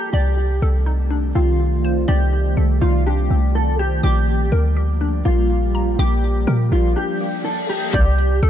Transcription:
Already playing: synth pluck A#3 D4 G4 A#4 A#5, clean electric guitar G4
0.13 808-style bass C2, ambient pad D#3 A3 C4 G4 D5, clean electric guitar G4, synth pluck D5
0.62 808-style bass C2, synth pluck A4
0.86 synth pluck D#4
1.11 synth pluck D4
1.35 808-style bass C2, synth pluck C4, clean electric guitar F4
1.85 synth pluck C5
2.08 808-style bass C2, ambient pad F4, clean electric guitar G4, synth pluck D5
2.57 808-style bass C2, synth pluck A4
2.81 808-style bass C2, synth pluck D#4, clean electric guitar F4
3.06 synth pluck D4, clean electric guitar G4
3.30 808-style bass C2, synth pluck C4
3.55 clean electric guitar A4
3.79 clean electric guitar G4, synth pluck C5
4.03 808-style bass A#1, ambient pad F3 G3 A#3 G4, clean electric guitar G4, synth pluck D6
4.52 808-style bass D2, synth pluck A#4
4.77 synth pluck G4
5.01 synth pluck D4
5.25 808-style bass A#1, synth pluck A#3, clean electric guitar F4
5.75 synth pluck A#5
5.99 808-style bass A#1, clean electric guitar G4, synth pluck D6
6.47 808-style bass A#2, synth pluck A#4
6.72 808-style bass A#1, clean electric guitar F4, synth pluck G4
6.96 synth pluck D4, clean electric guitar G4, reverse cymbal
7.21 synth pluck A#3
7.45 clean electric guitar A4
7.69 clean electric guitar G4, synth pluck A#5
7.93 808-style bass C2, ambient pad D#3 A3 C4 G4 D5, clean electric guitar G4, synth pluck D5, kick, closed hi-hat
8.18 closed hi-hat
8.43 808-style bass C2, synth pluck A4, closed hi-hat

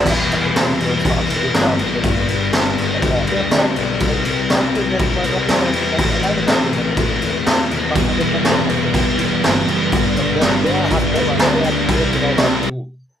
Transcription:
0.05 picked electric bass E1, distorted electric guitar E3 G3 B3 E4, kick, crash
0.30 picked electric bass E1, distorted electric guitar G3 B3 E4, crash
0.54 picked electric bass E1, distorted electric guitar E3 G3 B3 E4, snare, crash
0.80 picked electric bass E1, crash
1.04 picked electric bass E1, distorted electric guitar E3 G3 B3 E4, kick, crash
1.29 picked electric bass E1, distorted electric guitar G3 B3 E4, crash
1.54 picked electric bass G1, distorted electric guitar E3 G3 B3 E4, snare, crash
1.79 picked electric bass A1, distorted electric guitar G3 B3 E4, crash
2.04 picked electric bass G1, distorted electric guitar G2 D3 G3 B3 D4, kick, crash
2.28 picked electric bass G1, distorted electric guitar G3 B3 D4, crash
2.53 picked electric bass G1, distorted electric guitar D3 G3 B3 D4, snare, crash
2.78 picked electric bass G1, crash
3.02 picked electric bass G1, distorted electric guitar G2 D3 G3 B3 D4, kick, crash
3.27 picked electric bass D2, distorted electric guitar G3 B3 D4, crash
3.51 picked electric bass D2, distorted electric guitar D3 G3 B3 D4, snare, crash
3.76 picked electric bass B1, distorted electric guitar G3 B3 D4, crash
4.00 picked electric bass C2, distorted electric guitar C3 G3 C4 E4, kick, crash
4.25 picked electric bass C2, distorted electric guitar G3 C4 E4, crash
4.50 picked electric bass C2, distorted electric guitar C3 G3 C4 E4, snare, crash
4.75 picked electric bass C2, crash
4.99 picked electric bass C2, distorted electric guitar C3 G3 C4 E4, kick, crash
5.24 picked electric bass C2, distorted electric guitar G3 C4 E4, crash
5.49 picked electric bass E2, distorted electric guitar C3 G3 C4 E4, snare, crash
5.73 picked electric bass E2, distorted electric guitar G3 C4 E4, crash
5.98 picked electric bass A1, distorted electric guitar A2 E3 A3 C4 E4, kick, crash
6.23 picked electric bass A1, distorted electric guitar A3 C4 E4, crash
6.47 picked electric bass A1, distorted electric guitar E3 A3 C4 E4, snare, crash
6.73 picked electric bass A1, crash
6.97 picked electric bass A1, distorted electric guitar A2 E3 A3 C4 E4, kick, crash
7.21 picked electric bass E2, distorted electric guitar A3 C4 E4, crash
7.46 picked electric bass E2, distorted electric guitar E3 A3 C4 E4, snare, crash
7.70 picked electric bass D#2, distorted electric guitar A3 C4 E4, crash
7.95 picked electric bass E1, distorted electric guitar E3 G3 B3 E4, kick, crash
8.19 picked electric bass E1, distorted electric guitar G3 B3 E4, crash
8.45 picked electric bass E1, distorted electric guitar E3 G3 B3 E4, snare, crash
8.68 picked electric bass E1, distorted electric guitar G3 B3 E4, crash
8.94 picked electric bass E1, distorted electric guitar E3 G3 B3 E4, kick, crash
9.18 picked electric bass E1, distorted electric guitar G3 B3 E4, crash
9.42 picked electric bass G1, distorted electric guitar E3 G3 B3 E4, snare, crash
9.66 picked electric bass F#1, distorted electric guitar G3 B3 E4, crash
9.92 picked electric bass G1, distorted electric guitar G2 D3 G3 B3 D4, kick, crash
10.16 picked electric bass G1, distorted electric guitar G3 B3 D4, crash
10.41 picked electric bass G1, distorted electric guitar G2 D3 G3 B3 D4, snare, crash
10.66 picked electric bass G1, distorted electric guitar G3 B3 D4, crash
10.91 picked electric bass G1, distorted electric guitar G2 D3 G3 B3 D4, kick, crash
11.15 picked electric bass D2, distorted electric guitar G3 B3 D4, crash
11.39 picked electric bass D2, distorted electric guitar D3 G3 B3 D4, snare, crash
11.64 picked electric bass D2, distorted electric guitar G3 B3 D4, crash
11.89 picked electric bass C2, distorted electric guitar C3 G3 C4 E4, kick, crash
12.12 picked electric bass C2, distorted electric guitar G3 C4 E4, crash
12.37 picked electric bass C2, distorted electric guitar C3 G3 C4 E4, snare, crash
12.62 picked electric bass C2, distorted electric guitar G3 C4 E4, crash

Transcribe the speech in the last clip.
Seitdem wir uns verabschiedet haben, persönlich. Ja, frag mich, weil ich, ich hocke hier seit zwei Wochen bei mir ganz alleine bei mir in der Butze. Ich fange an, mit meinem Kühlschrank zu reden. Und selbst der Das hat bessere aber- Reaktionen drauf als du.